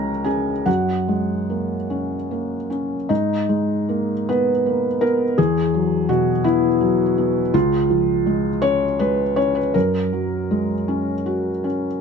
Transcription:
0.00 0.63 C#2 medium
0.00 0.70 F3 soft
0.00 0.69 G#3 soft
0.00 0.25 C#4 medium
0.00 0.23 A#4 medium
0.00 0.70 C#5 medium
0.00 0.26 A#5 medium
0.24 0.66 C#4 soft
0.24 0.64 G#4 soft
0.24 0.66 G#5 medium
0.66 3.05 F#2 soft
0.66 2.66 F#4 soft
0.66 2.69 F#5 medium
1.08 1.74 G#3 soft
1.50 2.14 A#3 soft
1.90 2.54 C#4 soft
2.31 2.95 A#3 soft
2.70 3.10 C#4 soft
3.09 5.33 G#2 soft
3.09 4.28 D#4 medium
3.49 4.13 G#3 soft
3.89 4.50 A#3 soft
4.29 4.87 B3 soft
4.29 5.02 B4 medium
4.66 5.23 A#3 soft
5.01 5.37 B3 soft
5.01 5.37 A#4 medium
5.38 7.51 E2 medium
5.38 6.09 G#4 medium
5.74 6.31 F#3 soft
6.09 6.67 B2 soft
6.09 6.45 F#4 medium
6.44 7.03 B3 soft
6.44 7.54 E4 medium
6.81 7.39 F#3 soft
7.18 7.54 B3 soft
7.54 9.71 C#2 medium
7.54 8.63 F4 medium
7.90 8.48 F3 soft
8.26 8.85 G#3 soft
8.62 9.22 C#4 soft
8.62 8.99 C#5 medium
8.99 9.60 G#3 soft
8.99 9.37 B4 medium
9.36 9.75 C#4 soft
9.36 9.55 C#5 medium
9.55 9.74 B4 medium
9.74 11.99 F#2 soft
9.74 11.65 A#4 medium
10.13 10.74 F#3 soft
10.51 11.12 G#3 soft
10.88 11.49 C#4 soft
11.26 11.87 F#4 soft
11.64 12.00 C#4 soft

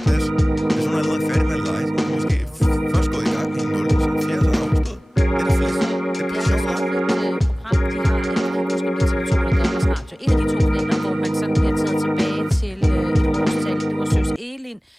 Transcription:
0.05 2.27 G#2 medium
0.05 2.27 D#3 medium
0.05 2.28 B3 medium
0.05 2.28 A#4 loud
0.05 kick loud
0.05 closed hi-hat medium
0.39 kick loud
0.39 closed hi-hat medium
0.58 closed hi-hat medium
0.70 snare loud
0.70 snare medium
0.70 closed hi-hat medium
1.04 closed hi-hat medium
1.34 kick medium
1.34 closed hi-hat medium
1.66 closed hi-hat medium
1.98 snare loud
1.98 snare medium
1.98 closed hi-hat medium
2.30 kick medium
2.30 closed hi-hat medium
2.60 4.82 G#2 medium
2.60 4.82 D#3 medium
2.60 4.83 B3 medium
2.60 4.83 A#4 loud
2.60 kick loud
2.60 closed hi-hat medium
2.94 kick loud
2.94 closed hi-hat medium
3.13 closed hi-hat medium
3.26 snare loud
3.26 snare medium
3.26 closed hi-hat medium
3.59 closed hi-hat medium
3.89 kick loud
3.89 closed hi-hat medium
4.21 closed hi-hat medium
4.41 kick medium
4.53 snare loud
4.53 snare medium
4.53 closed hi-hat medium
4.72 kick medium
4.86 closed hi-hat medium
5.16 7.37 F#3 medium
5.16 7.38 C#4 medium
5.16 7.38 G#4 medium
5.16 7.39 A#4 loud
5.16 kick loud
5.16 closed hi-hat medium
5.49 kick loud
5.49 closed hi-hat medium
5.68 closed hi-hat medium
5.81 snare loud
5.81 snare medium
5.81 closed hi-hat medium
6.14 closed hi-hat medium
6.45 kick loud
6.45 closed hi-hat medium
6.77 closed hi-hat medium
7.09 snare loud
7.09 snare medium
7.09 closed hi-hat medium
7.40 kick medium
7.40 closed hi-hat medium
7.71 9.92 F#3 medium
7.71 9.93 C#4 medium
7.71 9.93 G#4 medium
7.71 9.94 A#4 loud
7.71 kick loud
7.71 closed hi-hat medium
8.05 kick loud
8.05 closed hi-hat medium
8.24 closed hi-hat medium
8.36 snare loud
8.36 snare medium
8.36 closed hi-hat medium
8.70 closed hi-hat medium
9.00 kick medium
9.00 closed hi-hat medium
9.32 kick medium
9.32 closed hi-hat medium
9.52 kick medium
9.52 snare soft
9.64 snare loud
9.64 snare medium
9.64 closed hi-hat medium
9.82 kick medium
9.96 closed hi-hat medium
10.26 12.48 G#2 medium
10.26 12.48 D#3 medium
10.26 12.49 B3 medium
10.26 12.49 A#4 loud
10.26 kick loud
10.26 closed hi-hat medium
10.60 kick loud
10.60 closed hi-hat medium
10.79 closed hi-hat medium
10.91 snare loud
10.91 snare medium
10.91 closed hi-hat medium
11.25 closed hi-hat medium
11.55 kick medium
11.55 closed hi-hat medium
11.87 closed hi-hat medium
12.19 snare loud
12.19 snare medium
12.19 closed hi-hat medium
12.51 kick medium
12.51 closed hi-hat medium
12.81 14.36 G#2 medium
12.81 14.36 D#3 medium
12.81 14.36 B3 medium
12.81 14.36 A#4 loud
12.81 kick loud
12.81 closed hi-hat medium
13.15 kick loud
13.15 closed hi-hat medium
13.34 closed hi-hat medium
13.47 snare loud
13.47 snare medium
13.47 closed hi-hat medium
13.80 closed hi-hat medium
14.10 kick loud
14.10 closed hi-hat medium

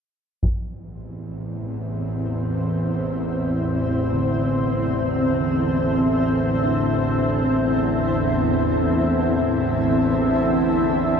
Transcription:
0.40 11.19 A1 medium
0.40 11.19 C4 medium
0.40 taiko medium
0.45 11.19 E2 medium
1.04 11.19 E4 medium
4.11 4.41 D3 medium
4.11 11.19 A4 medium
4.42 11.19 D3 soft
4.50 11.19 E5 medium
5.79 6.88 C4 medium
6.64 11.19 D4 medium

